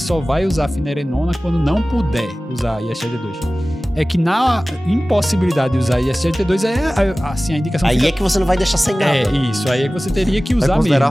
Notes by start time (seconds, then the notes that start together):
Already playing: G#2 C3 D#3 F#3 A#3 C4 F5
0.09 G#1, kick, closed hi-hat
0.49 C#2 D#3 F3 G#3 C4 C#4 D#4 C5, kick, closed hi-hat
0.54 F4
1.14 C2
1.34 G#4, clap, closed hi-hat
1.77 A#4
2.17 C5, closed hi-hat
2.58 C5, kick, closed hi-hat
3.00 A#4, clap, closed hi-hat
3.41 D#2 C#3 D#3 A#3 C#4 F5, closed hi-hat
3.45 F#4
3.84 D#2, kick, closed hi-hat
4.47 F2, cross-stick
4.67 F#4, clap, closed hi-hat
5.09 C#4
5.24 A#4
5.51 C#5, closed hi-hat
5.72 F#2
5.92 C#2 C5, kick, closed hi-hat
6.03 closed hi-hat
6.13 D#2, cross-stick, closed hi-hat
6.24 closed hi-hat
6.34 C#2 A#4, clap, closed hi-hat
6.75 C2 D#3 A#3 C#4 F4 G#4, kick, closed hi-hat
6.96 A#1, kick, closed hi-hat
7.15 G#1 G#2 C3 D#3 F#3 A#3 C4, kick, closed hi-hat
7.20 F5
7.80 F#1
8.00 F#4, clap, closed hi-hat
8.57 A#4
8.83 G#4, closed hi-hat
9.25 F#4, kick, closed hi-hat
9.67 clap, closed hi-hat
10.07 E1 E3 G#3 B3 D#4 F#4, closed hi-hat
10.12 G#4
10.50 E1, kick, closed hi-hat